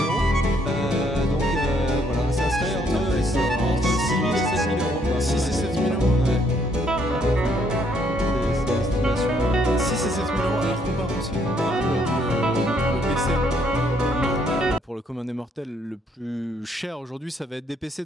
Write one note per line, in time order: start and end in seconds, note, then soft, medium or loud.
0.09 0.31 B5 medium
0.17 0.57 E1 medium
0.17 0.36 E3 medium
0.17 0.37 G3 medium
0.17 0.37 C#4 medium
0.17 0.37 E4 medium
0.17 0.37 A4 medium
0.34 0.40 C#6 loud
0.43 0.53 E3 medium
0.43 0.53 G3 medium
0.43 0.54 C#4 medium
0.43 0.53 E4 medium
0.43 0.54 A4 medium
0.66 1.05 A1 medium
0.66 0.85 E3 medium
0.66 0.85 G3 medium
0.66 0.85 C#4 medium
0.66 0.85 E4 medium
0.66 0.85 A4 medium
0.91 1.01 E3 loud
0.91 1.01 G3 medium
0.91 1.01 C#4 medium
0.91 1.01 E4 loud
0.91 1.01 A4 loud
1.14 1.53 E1 medium
1.14 1.33 E3 medium
1.14 1.34 G3 medium
1.14 1.33 C#4 medium
1.14 1.34 E4 medium
1.14 1.34 A4 medium
1.40 1.50 E3 medium
1.40 1.50 G3 loud
1.40 1.50 C#4 medium
1.40 1.50 E4 medium
1.40 1.50 A4 medium
1.40 1.54 A#5 medium
1.55 1.65 A5 loud
1.63 2.02 E1 medium
1.63 1.82 E3 medium
1.63 1.82 B3 medium
1.63 1.82 D4 medium
1.63 1.82 G#4 medium
1.63 1.82 B4 medium
1.88 1.98 E3 medium
1.88 1.98 B3 medium
1.88 1.98 D4 loud
1.88 1.98 G#4 loud
1.88 1.99 B4 loud
2.11 2.50 B1 medium
2.11 2.31 E3 medium
2.11 2.31 B3 medium
2.11 2.31 D4 medium
2.11 2.31 G#4 medium
2.11 2.31 B4 medium
2.37 2.47 E3 medium
2.37 2.47 B3 medium
2.37 2.47 D4 loud
2.37 2.47 G#4 medium
2.37 2.48 B4 medium
2.37 2.51 A5 medium
2.52 2.61 G#5 loud
2.60 2.80 F#1 medium
2.60 2.79 C#3 medium
2.60 2.79 E3 medium
2.60 2.79 F#3 medium
2.60 2.79 A3 medium
2.60 2.80 C#4 medium
2.60 2.80 E4 medium
2.60 2.79 F#4 medium
2.60 2.80 A4 medium
2.84 3.05 F#1 medium
2.84 2.95 C#3 medium
2.84 2.95 E3 loud
2.84 2.96 F#3 loud
2.84 2.95 A3 medium
2.84 2.96 C#4 medium
2.84 2.96 E4 loud
2.84 2.96 F#4 loud
2.84 2.96 A4 loud
3.08 3.29 G#1 medium
3.08 3.27 C#3 medium
3.08 3.28 E3 medium
3.08 3.28 F#3 medium
3.08 3.27 A3 medium
3.08 3.28 C#4 medium
3.08 3.28 E4 medium
3.08 3.28 F#4 medium
3.08 3.28 A4 medium
3.32 3.53 A1 medium
3.32 3.44 C#3 medium
3.32 3.44 E3 loud
3.32 3.44 F#3 medium
3.32 3.44 A3 medium
3.32 3.44 C#4 loud
3.32 3.44 E4 medium
3.32 3.44 F#4 loud
3.32 3.44 A4 loud
3.37 3.48 A#5 loud
3.50 3.55 A5 loud
3.57 3.96 B1 medium
3.57 3.76 B2 medium
3.57 3.76 F#3 medium
3.57 3.76 A3 medium
3.57 3.76 D#4 medium
3.57 3.76 F#4 medium
3.57 3.76 B4 medium
3.82 3.92 B2 loud
3.82 3.93 F#3 loud
3.82 3.92 A3 loud
3.82 3.93 D#4 loud
3.82 3.93 F#4 loud
3.82 3.93 B4 loud
3.82 3.96 C#6 loud
3.98 4.07 A#5 loud
4.06 4.44 F#2 medium
4.06 4.24 B2 medium
4.06 4.25 F#3 medium
4.06 4.25 A3 medium
4.06 4.25 D#4 medium
4.06 4.25 F#4 medium
4.06 4.25 B4 medium
4.06 4.21 B5 loud
4.22 4.31 D#5 medium
4.31 4.41 B2 medium
4.31 4.41 F#3 medium
4.31 4.41 A3 medium
4.31 4.41 D#4 loud
4.31 4.41 F#4 medium
4.31 4.41 B4 loud
4.31 4.45 F#5 medium
4.46 4.55 A5 loud
4.54 4.93 E2 medium
4.54 4.73 E3 medium
4.54 4.73 B3 medium
4.54 4.73 D4 medium
4.54 4.74 G#4 medium
4.54 4.74 B4 medium
4.54 4.64 G#5 loud
4.79 4.89 E3 loud
4.79 4.89 B3 loud
4.79 4.89 D4 loud
4.79 4.90 G#4 loud
4.79 4.90 B4 loud
5.02 5.41 C#2 loud
5.02 5.22 C#3 medium
5.02 5.22 G#3 medium
5.02 5.22 B3 medium
5.02 5.22 F4 medium
5.02 5.22 G#4 medium
5.28 5.38 C#3 loud
5.28 5.38 G#3 medium
5.28 5.38 B3 medium
5.28 5.38 F4 loud
5.28 5.38 G#4 medium
5.51 5.90 F#2 medium
5.51 5.69 C#3 medium
5.51 5.70 E3 medium
5.51 5.70 F#3 medium
5.51 5.70 A3 medium
5.51 5.70 C#4 medium
5.51 5.70 E4 medium
5.51 5.70 F#4 medium
5.51 5.70 A4 medium
5.76 5.86 C#3 medium
5.76 5.86 E3 medium
5.76 5.86 F#3 loud
5.76 5.86 A3 loud
5.76 5.86 C#4 loud
5.76 5.86 E4 loud
5.76 5.86 F#4 loud
5.76 5.87 A4 loud
5.99 6.38 B1 loud
5.99 6.18 B2 medium
5.99 6.18 F#3 medium
5.99 6.18 A3 medium
5.99 6.18 D#4 medium
5.99 6.18 F#4 medium
5.99 6.18 B4 medium
6.25 6.35 B2 medium
6.25 6.35 F#3 medium
6.25 6.35 A3 medium
6.25 6.35 D#4 medium
6.25 6.35 F#4 medium
6.25 6.35 B4 loud
6.48 6.67 E2 medium
6.48 6.67 E3 medium
6.48 6.67 B3 medium
6.48 6.67 D4 medium
6.48 6.67 G#4 medium
6.48 6.67 B4 medium
6.72 6.93 D2 medium
6.72 6.83 E3 loud
6.72 6.83 B3 medium
6.72 6.83 D4 loud
6.72 6.84 G#4 loud
6.72 6.84 B4 loud
6.87 6.99 E4 loud
6.96 7.17 C#2 medium
6.96 7.15 E3 medium
6.96 7.15 B3 medium
6.96 7.13 D4 medium
6.96 7.16 D4 medium
6.96 7.16 G#4 medium
6.96 7.16 B4 medium
7.11 7.23 B3 medium
7.21 7.42 B1 medium
7.21 7.31 E3 medium
7.21 7.35 G#3 medium
7.21 7.31 B3 medium
7.21 7.31 D4 medium
7.21 7.31 G#4 medium
7.21 7.32 B4 loud
7.35 7.48 F#3 medium
7.44 7.64 A1 medium
7.44 7.63 E3 medium
7.44 7.63 G3 medium
7.44 7.60 G3 medium
7.44 7.63 C#4 medium
7.44 7.63 E4 medium
7.44 7.64 A4 medium
7.58 7.71 G#3 medium
7.69 7.90 A1 medium
7.69 7.80 E3 medium
7.69 7.80 G3 medium
7.69 7.84 A3 medium
7.69 7.80 C#4 loud
7.69 7.80 E4 loud
7.69 7.80 A4 loud
7.83 7.94 B3 medium
7.93 8.14 G1 medium
7.93 8.12 E3 medium
7.93 8.12 G3 medium
7.93 8.66 C#4 medium
7.93 8.12 C#4 medium
7.93 8.13 E4 medium
7.93 8.13 A4 medium
8.17 8.38 F#1 medium
8.17 8.29 E3 medium
8.17 8.29 G3 medium
8.17 8.29 C#4 medium
8.17 8.29 E4 medium
8.17 8.29 A4 loud
8.42 8.62 E1 medium
8.42 8.60 E3 medium
8.42 8.60 B3 medium
8.42 8.61 D4 medium
8.42 8.61 G#4 medium
8.42 8.61 B4 medium
8.66 8.87 F#1 medium
8.66 8.77 E3 loud
8.66 8.77 B3 loud
8.66 8.77 D4 loud
8.66 8.77 G#4 loud
8.66 8.77 B4 loud
8.90 9.11 G#1 medium
8.90 9.09 E3 medium
8.90 9.09 B3 medium
8.90 9.09 D4 medium
8.90 9.09 G#4 medium
8.90 9.10 B4 medium
9.04 9.16 C#4 medium
9.14 9.35 A1 medium
9.14 9.26 E3 medium
9.14 9.26 B3 medium
9.14 9.28 D4 medium
9.14 9.26 D4 medium
9.14 9.26 G#4 medium
9.14 9.26 B4 loud
9.29 9.42 D#4 medium
9.38 9.77 B1 medium
9.38 9.57 B2 medium
9.38 9.57 F#3 medium
9.38 9.58 A3 medium
9.38 9.58 D4 medium
9.38 9.53 E4 medium
9.38 9.58 F#4 medium
9.38 9.58 B4 medium
9.53 9.66 F#4 loud
9.64 9.74 B2 loud
9.64 9.74 F#3 medium
9.64 9.74 A3 loud
9.64 9.74 D4 loud
9.64 9.78 E4 medium
9.64 9.74 F#4 loud
9.64 9.75 B4 loud
9.79 9.91 C#4 medium
9.87 10.26 E2 medium
9.87 10.05 E3 medium
9.87 10.05 B3 medium
9.87 10.06 D4 medium
9.87 10.04 D4 medium
9.87 10.06 G#4 medium
9.87 10.06 B4 medium
10.03 10.15 F#3 medium
10.12 10.22 E3 medium
10.12 10.22 B3 medium
10.12 10.26 B3 medium
10.12 10.23 D4 medium
10.12 10.23 G#4 medium
10.12 10.23 B4 medium
10.28 10.41 D4 loud
10.35 10.74 A1 medium
10.35 10.54 E3 medium
10.35 10.54 G3 medium
10.35 10.54 C#4 medium
10.35 10.75 C#4 medium
10.35 10.55 E4 medium
10.35 10.55 A4 medium
10.61 10.71 E3 medium
10.61 10.71 G3 loud
10.61 10.71 C#4 loud
10.61 10.71 E4 loud
10.61 10.71 A4 loud
10.84 11.23 E1 medium
10.84 11.02 E3 medium
10.84 11.03 G3 medium
10.84 11.03 C#4 medium
10.84 11.03 E4 medium
10.84 11.03 A4 medium
11.09 11.19 E3 medium
11.09 11.19 G3 medium
11.09 11.19 C#4 medium
11.09 11.19 E4 medium
11.09 11.20 A4 medium
11.32 11.71 A1 medium
11.32 11.51 E3 medium
11.32 11.51 G3 medium
11.32 11.51 C#4 medium
11.32 11.51 E4 medium
11.32 11.51 A4 medium
11.46 11.59 D4 medium
11.57 11.67 E3 loud
11.57 11.67 G3 medium
11.57 11.67 C#4 loud
11.57 11.71 E4 medium
11.57 11.67 E4 loud
11.57 11.68 A4 loud
11.70 11.82 F#4 loud
11.80 12.19 E1 medium
11.80 11.99 E3 medium
11.80 11.99 G3 medium
11.80 12.00 C#4 medium
11.80 12.00 E4 medium
11.80 11.97 G4 loud
11.80 12.00 A4 medium
11.95 12.07 F#4 medium
12.05 12.16 E3 medium
12.05 12.16 G3 loud
12.05 12.16 C#4 loud
12.05 12.20 E4 medium
12.05 12.16 E4 loud
12.05 12.17 A4 loud
12.19 12.30 D4 medium
12.28 12.67 A1 medium
12.28 12.47 E3 medium
12.28 12.48 G3 medium
12.28 12.42 C#4 medium
12.28 12.48 C#4 medium
12.28 12.48 E4 medium
12.28 12.48 A4 medium
12.43 12.49 E4 medium
12.55 12.64 E3 loud
12.55 12.64 G3 loud
12.55 12.65 C#4 loud
12.55 12.65 E4 medium
12.55 12.65 A4 loud
12.67 12.79 D4 loud
12.76 13.15 E1 medium
12.76 12.96 E3 medium
12.76 12.96 G3 medium
12.76 12.90 C#4 medium
12.76 12.96 C#4 medium
12.76 12.96 E4 medium
12.76 12.97 A4 medium
12.91 13.04 E3 medium
13.02 13.12 E3 medium
13.02 13.12 G3 medium
13.02 13.15 G3 medium
13.02 13.12 C#4 medium
13.02 13.12 E4 medium
13.02 13.13 A4 medium
13.15 13.29 B3 loud
13.25 13.64 E1 medium
13.25 13.44 E3 medium
13.25 13.44 B3 medium
13.25 13.37 C#4 medium
13.25 13.44 D4 medium
13.25 13.45 G#4 medium
13.25 13.45 B4 medium
13.36 13.44 B3 medium
13.43 13.52 C#4 medium
13.51 13.60 E3 medium
13.51 13.61 B3 loud
13.51 13.66 D4 medium
13.51 13.61 D4 medium
13.51 13.61 G#4 medium
13.51 13.61 B4 loud
13.64 13.77 C#4 loud
13.73 14.12 B1 medium
13.73 13.92 E3 medium
13.73 13.92 B3 medium
13.73 13.92 D4 medium
13.73 13.88 D4 loud
13.73 13.92 G#4 medium
13.73 13.93 B4 medium
13.88 14.00 F#3 medium
13.98 14.09 E3 medium
13.98 14.14 B3 medium
13.98 14.09 B3 medium
13.98 14.09 D4 medium
13.98 14.09 G#4 medium
13.98 14.09 B4 loud
14.12 14.24 D4 loud
14.21 14.60 F#1 medium
14.21 14.40 C#3 medium
14.21 14.41 E3 medium
14.21 14.40 F#3 medium
14.21 14.41 A3 medium
14.21 14.36 C#4 loud
14.21 14.41 C#4 medium
14.21 14.40 E4 medium
14.21 14.41 F#4 medium
14.21 14.41 A4 medium
14.36 14.48 D4 medium
14.46 14.57 C#3 medium
14.46 14.57 E3 medium
14.46 14.56 F#3 medium
14.46 14.57 A3 medium
14.46 14.56 C#4 loud
14.46 14.60 E4 medium
14.46 14.57 E4 loud
14.46 14.57 F#4 medium
14.46 14.57 A4 loud
14.60 14.73 F#4 loud
14.69 14.78 G#1 medium
14.69 14.78 C#3 medium
14.69 14.78 E3 medium
14.69 14.78 F#3 medium
14.69 14.78 A3 medium
14.69 14.78 C#4 medium
14.69 14.78 E4 medium
14.69 14.78 F#4 medium
14.69 14.78 A4 medium